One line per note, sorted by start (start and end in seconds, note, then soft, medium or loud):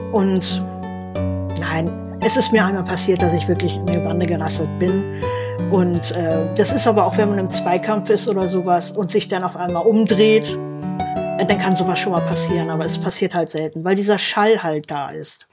0.00 1.11 F#2 medium
0.00 0.83 A3 soft
0.00 0.17 A4 medium
0.00 0.77 B4 medium
0.18 0.82 A4 medium
0.50 1.15 F#3 soft
0.83 1.15 A4 medium
1.15 3.18 F#2 medium
1.15 2.18 D5 medium
1.49 2.21 A4 medium
1.86 2.89 A3 medium
2.22 2.87 A4 medium
2.22 3.17 A5 loud
2.55 3.21 F#3 medium
2.88 3.21 A4 medium
3.19 5.18 G2 medium
3.19 3.84 G5 loud
3.55 4.19 G4 medium
3.87 4.88 G3 medium
3.87 4.84 D5 loud
4.20 4.87 G4 medium
4.55 5.23 D3 medium
4.88 5.23 G4 medium
4.88 5.21 A4 medium
5.22 5.92 G#2 medium
5.22 6.26 B4 medium
5.58 5.90 F3 soft
5.58 5.90 D4 medium
5.94 6.67 A2 medium
6.30 6.66 F#3 soft
6.30 6.66 D4 soft
6.30 6.67 C#5 medium
6.69 7.52 A2 soft
6.69 7.50 E5 medium
7.12 7.51 F#3 soft
7.12 7.49 C#4 soft
7.50 10.04 D3 soft
7.50 10.05 F#3 soft
7.50 10.05 D4 soft
7.50 8.38 E5 medium
8.41 9.22 D5 medium
9.69 10.08 C5 medium
10.10 12.13 D3 medium
10.10 10.96 D5 medium
10.48 11.15 F#4 medium
10.82 11.50 F#3 medium
11.00 11.16 F#5 medium
11.16 11.82 F#4 soft
11.16 11.48 E5 medium
11.50 12.16 F#3 soft
11.50 12.14 F#5 medium
11.83 12.16 F#4 soft
12.16 13.10 E3 medium
12.16 12.32 C#5 medium
12.32 12.49 B4 medium
12.49 13.10 G4 medium
12.49 13.10 A4 medium
12.85 13.10 G3 medium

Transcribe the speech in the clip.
Und nein, es ist mir einmal passiert, dass ich wirklich in die Bande gerasselt bin. Und äh, das ist aber auch, wenn man im Zweikampf ist oder sowas und sich dann auf einmal umdreht, äh, dann kann sowas schon mal passieren. Aber es passiert halt selten, weil dieser Schall halt da ist.